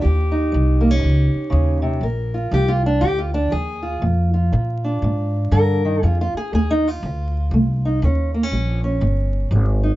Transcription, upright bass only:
X:1
M:4/4
L:1/8
Q:"Swing" 1/4=120
K:Eb
V:1 name="Upright bass" clef=bass
E,,2 C,,2 _D,, z E,,2 | B,,,2 C,,2 D,,2 E,,2 | F,,2 B,,2 A,,2 G,,2 | F,, z E,,2 D,,2 C,,2 |
E,,2 B,,,2 G,,,2 A,,,2 |]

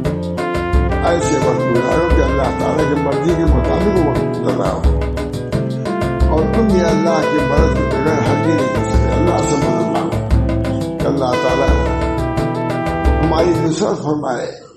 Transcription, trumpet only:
X:1
M:4/4
L:1/16
Q:1/4=88
K:Ephr
V:1 name="Trumpet"
z2 F3 G2 A2 c B3 c A2 | B A ^G E8- E3 z2 | z2 F3 G2 A2 c B3 c A2 | A B c A8- A3 z2 |
z2 B3 A2 G2 A G4 A2 |]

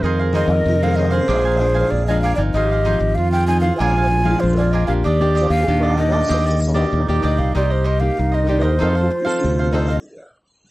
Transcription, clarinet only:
X:1
M:4/4
L:1/8
Q:1/4=96
K:Eb
V:1 name="Clarinet"
B4 A3 z | G2 F2 F4 | G2 D3 z E2 | [K:Cm] G2 E2 F4 |]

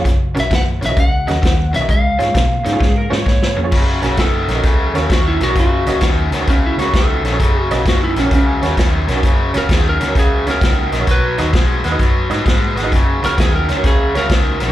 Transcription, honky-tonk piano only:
X:1
M:4/4
L:1/16
Q:"Swing" 1/4=130
K:F#
V:1 name="Honky-tonk piano"
z2 [CFAc] z3 [Ac] [CFAd] z2 [CFAd] z3 [Ac] [CFAd] | z2 [CEGc] z3 [Gc] [CEGc] z2 [CEGc] z3 [Gc] [CEGc] | z2 [CFAc] z3 [Ac] [CFAd] z2 [CFAc] z3 [Ac] [CFAc] | z2 [CFAd] z3 [Ac] [CFAc] z2 [CFAc] z3 [Ac] [CFAc] |
z2 [CFAd] z3 [Ac] [CFAc] z2 [CFAc] z3 [Ac] [CFAc] | z2 [CFAc] z3 [Ac] [CFAc] z2 [CFAc] z3 [Ad] [CFAc] | z2 [DFBd] z3 [Bf] [DFBd] z2 [DFBd] z3 [Bf] [DFBd] | z2 [CFAc] z3 [Ac] [CFAc] z2 [CFAc] z3 [Ac] [CFAc] |]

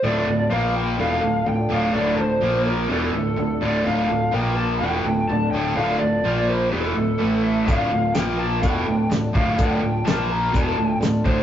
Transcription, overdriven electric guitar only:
X:1
M:4/4
L:1/8
Q:1/4=126
K:Dm
V:1 name="Overdriven electric guitar" clef=bass
[D,,A,,D,] [D,,A,,] [B,,F,B,]2 [E,,=B,,E,] [D,,A,,] [D,,A,,] [D,,A,,D,] | [D,,A,,D,] [D,,A,,] [B,,F,B,]2 [E,,=B,,E,] [D,,A,,] [D,,A,,] [D,,A,,D,] | [D,,A,,D,] [D,,A,,] [B,,F,B,]2 [E,,=B,,E,] [D,,A,,] [D,,A,,] [D,,A,,D,] | [D,,A,,D,] [D,,A,,] [B,,F,B,]2 [E,,=B,,E,] [D,,A,,] [A,,E,A,]2 |
[D,,A,,D,] [D,,A,,] [B,,F,B,]2 [E,,=B,,E,] [D,,A,,] [D,,A,,] [D,,A,,D,] | [D,,A,,D,] [D,,A,,] [B,,F,B,]2 [E,,=B,,E,] [D,,A,,] [D,,A,,] [D,,A,,D,] |]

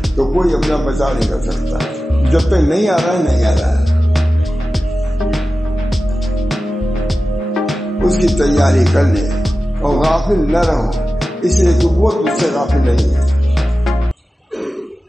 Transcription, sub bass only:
X:1
M:4/4
L:1/8
Q:"Swing 16ths" 1/4=102
K:Ebmix
V:1 name="Sub bass" clef=bass
E,,,6 z D,,- | D,, z2 D,,2 E,,2 E,,, | F,,,6 z E,,,- | E,,, z2 E,,,2 F,,2 F,,, |
E,,,6 z D,,- | D,, z2 D,,3 B,,,2 |]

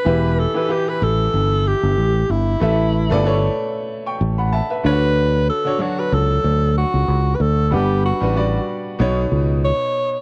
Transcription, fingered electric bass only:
X:1
M:4/4
L:1/16
Q:"Swing 16ths" 1/4=94
K:Edor
V:1 name="Fingered electric bass" clef=bass
E,,,3 z3 A,,,2 G,,,3 G,,, A,,,2 G,,,2 | A,,,3 G,,,3 z4 A,,,3 z D,,2- | D,,3 z3 C,,2 D,,3 C,, C,,2 D,,2 | G,,,3 A,,,3 z2 B,,,2 C,,3 z3 |]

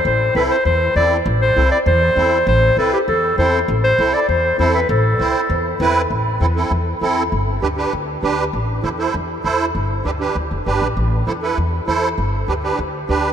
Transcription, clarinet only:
X:1
M:4/4
L:1/16
Q:1/4=198
K:Am
V:1 name="Clarinet"
c4 B2 c2 c4 d3 z | z2 c4 d2 c8 | c4 A2 G2 A4 c3 z | z2 c4 d2 c4 c2 B2 |
A12 z4 | z16 | z16 | z16 |
z16 | z16 | z16 |]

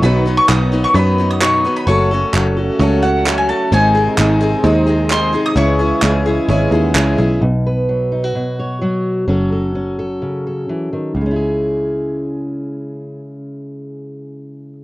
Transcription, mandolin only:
X:1
M:4/4
L:1/16
Q:1/4=129
K:C#m
V:1 name="Mandolin"
b3 c' d'3 c' b3 d' c'3 b | c'8 z2 f3 g a2 | g12 ^b3 d' | c'12 z4 |
z16 | z16 | z16 | z16 |]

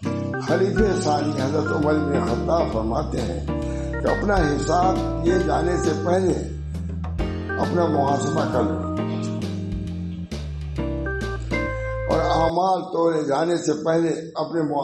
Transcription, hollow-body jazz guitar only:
X:1
M:4/4
L:1/8
Q:"Swing" 1/4=134
K:F
V:1 name="Hollow-body jazz guitar"
[E,B,D] z6 z | z [F,A,_EG]2 [F,A,EG] z3 [=E,B,D]- | [E,B,D]2 z3 [E,B,D]2 [E,B,D] | z8 |
[F,A,_EG]4- [F,A,EG] z3 | [F,A,_EG]4- [F,A,EG] z3 | [E,B,D] z2 [E,B,D] z4 |]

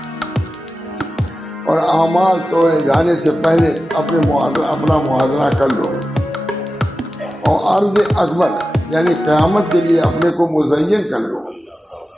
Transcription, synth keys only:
X:1
M:4/4
L:1/8
Q:"Swing 16ths" 1/4=93
K:C#m
V:1 name="Synth keys"
z8 | e3 f e4 | ^A2 ^B c2 z3 | z2 g2 f2 d2 |]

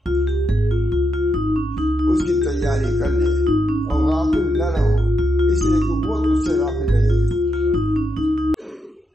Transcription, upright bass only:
X:1
M:5/4
L:1/8
Q:1/4=140
K:Dblyd
V:1 name="Upright bass" clef=bass
D,,2 A,,,2 D,,2 A,,,2 D,,2 | D,,2 A,,,2 D,,2 A,,,2 D,,2 | D,,2 A,,,2 D,,2 A,,,2 D,,2 | D,,2 A,,,2 D,,2 A,,,2 D,,2 |]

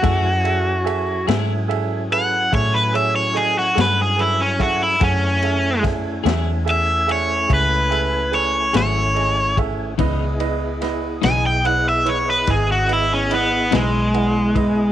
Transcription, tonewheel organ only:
X:1
M:12/8
L:1/8
Q:3/8=48
K:F#dor
V:1 name="Tonewheel organ"
[F,CEg]12 | [A,CEg]12 | [B,EGd]12 |]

